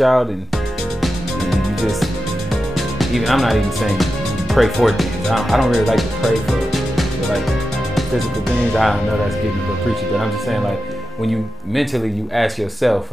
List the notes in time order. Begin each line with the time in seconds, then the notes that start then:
0.53 F1 F3 G#3 C4 D#4 F4 G#4 C5, kick, closed hi-hat
0.66 F3, closed hi-hat
0.78 F1 G#3 A#4, closed hi-hat
0.90 F1 G#3, closed hi-hat
1.03 F1 F3, kick, snare, closed hi-hat
1.14 F3, closed hi-hat
1.27 F1 F3 C5, closed hi-hat
1.40 F1 G#3 D#4 F4 C5, closed hi-hat
1.52 C2 F3 C5, kick, closed hi-hat
1.64 F3, closed hi-hat
1.77 F1 G#3 A#4, closed hi-hat
1.89 F1 G#3, closed hi-hat
2.02 G#1 F3, kick, snare, closed hi-hat
2.14 F3 C5, closed hi-hat
2.27 G#1 F3, closed hi-hat
2.39 G#1 G#3, closed hi-hat
2.51 C#2 C#3 G#3 C#4 F4 A#4 C#5, kick, closed hi-hat
2.64 C#3, closed hi-hat
2.76 C#2 F3 C5, snare, closed hi-hat
2.88 C#2 F3, closed hi-hat
3.01 C#2 C#3, kick, snare, closed hi-hat
3.13 C#3, closed hi-hat
3.26 G#1 C#3 C#5, closed hi-hat
3.38 C#2 F3 G#3 C#4 F4 C#5, closed hi-hat
3.50 G#1 C#3 C#5, kick, closed hi-hat
3.63 C#3, closed hi-hat
3.75 G#1 F3 C5, closed hi-hat
3.88 G#1 F3, closed hi-hat
4.00 G#1 C#3, kick, snare, closed hi-hat
4.13 C#3 C#5, closed hi-hat
4.25 G#1 C#3, closed hi-hat
4.37 G#1 F3, closed hi-hat
4.49 G#1 D#3 G#3 C4 D#4 G#4 C5, kick, closed hi-hat
4.62 G#3, closed hi-hat
4.74 G#1 C4 A#4, closed hi-hat
4.87 G#1 C4, closed hi-hat
4.99 G#1 G#3, kick, snare, closed hi-hat
5.12 G#3, closed hi-hat
5.24 G#1 G#3 C5, closed hi-hat
5.37 G#1 G#3 C4 D#4 C5, closed hi-hat
5.49 D#2 G#3 C5, kick, closed hi-hat
5.61 G#3, closed hi-hat
5.74 G#1 C4 A#4, closed hi-hat
5.86 G#1 C4, closed hi-hat
5.98 C2 G#3, kick, snare, closed hi-hat
6.10 G#3 C5, closed hi-hat
6.23 C2 G#3, closed hi-hat
6.36 C2 C4, closed hi-hat
6.48 C2 C3 G3 C4 D#4 G4 C5, kick, closed hi-hat
6.61 C3, closed hi-hat
6.73 C2 D#3 G#4, snare, closed hi-hat
6.85 C2 D#3, closed hi-hat
6.98 C2 C3, kick, snare, closed hi-hat
7.10 C3, closed hi-hat
7.23 G1 C3 A#4, closed hi-hat
7.35 C2 D#3 G3 C4 D#4 C5, closed hi-hat
7.47 C2 C3 C#5, kick, closed hi-hat
7.60 C3, closed hi-hat
7.72 C2 D#3 G3 C4 D#4 C5 F5, closed hi-hat
7.84 G1 D#3, closed hi-hat
7.97 C2 C3, kick, snare, closed hi-hat
8.09 C3 C5, closed hi-hat
8.21 C2 C3, closed hi-hat
8.34 G1 D#3, closed hi-hat
8.47 F1 D#3 F3 G#3 C4 D#4 F4 C5, kick, crash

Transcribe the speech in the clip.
out and and you, you just even I'm not even saying you you pray for things. I don't, I don't really like to pray for for like physical things. I know that's getting a little preachy, but I'm just saying mm-hmm. like when you mentally you ask yourself